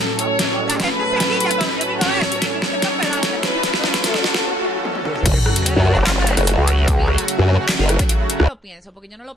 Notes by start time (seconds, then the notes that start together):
Already playing: A2 F#3 C#4 A4, riser
0.19 C#5, closed hi-hat
0.39 snare, closed hi-hat
0.70 closed hi-hat
0.80 B4, snare, closed hi-hat
1.20 snare, closed hi-hat
1.40 closed hi-hat
1.51 closed hi-hat
1.61 snare, closed hi-hat
1.81 closed hi-hat
2.01 C#5, snare, closed hi-hat
2.22 snare
2.32 closed hi-hat
2.42 snare, closed hi-hat
2.62 C#5, snare
2.82 snare, closed hi-hat
3.03 snare, closed hi-hat
3.13 closed hi-hat
3.23 snare, closed hi-hat
3.43 B4, snare, closed hi-hat
3.63 snare, closed hi-hat
3.74 snare
3.84 snare
3.94 snare, closed hi-hat
4.04 A4, snare, closed hi-hat
4.14 snare
4.24 snare
4.34 snare
4.85 high tom
4.95 high tom
5.05 mid tom
5.16 mid tom
5.26 F#1 C#3 F#3 A3 F#4, kick, closed hi-hat, crash, sub drop
5.46 cross-stick
5.56 closed hi-hat
5.66 closed hi-hat
5.76 F#2
5.97 F#1
6.07 snare, clap, closed hi-hat
6.27 closed hi-hat
6.37 F#1, cross-stick, closed hi-hat
6.47 closed hi-hat
6.57 C#2
6.68 closed hi-hat
6.88 kick, closed hi-hat
7.08 cross-stick
7.18 closed hi-hat
7.28 closed hi-hat
7.38 F#2
7.69 snare, clap, closed hi-hat
7.79 F#1
7.89 cross-stick, closed hi-hat
7.99 kick, closed hi-hat
8.09 closed hi-hat
8.30 closed hi-hat
8.40 C#2, cross-stick